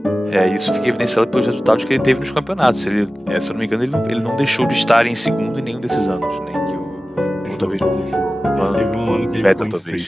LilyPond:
<<
  \new Staff \with { instrumentName = "Felt piano" } { \time 3/4 \key cis \phrygian \tempo 4 = 94 <gis' d''>8 <a' fis''>8 <gis' e''>8 <fis' d''>8 <gis' cis''>8 <d' b'>8 | <eis' cis''>2 <eis' cis''>4 | <a' e''>8 <cis'' a''>8 <cis'' gis''>4 <a' e''>4 | <a' fis''>8 <d'' b''>8 <cis'' a''>4 <d' b'>4 |
<fis' cis''>8 <a' fis''>8 <gis' eis''>8 <eis' cis''>8 <eis' b'>4 | }
  \new Staff \with { instrumentName = "Felt piano" } { \clef bass \time 3/4 \key cis \phrygian gis,4 <gis b d'>4 <gis b d'>4 | cis,4 <eis gis cis'>4 <eis gis cis'>4 | a,4 <e a cis'>4 <e a cis'>4 | d,4 <d fis cis'>4 <d fis cis''>4 |
cis,4 cis,4 <eis b cis'>4 | }
>>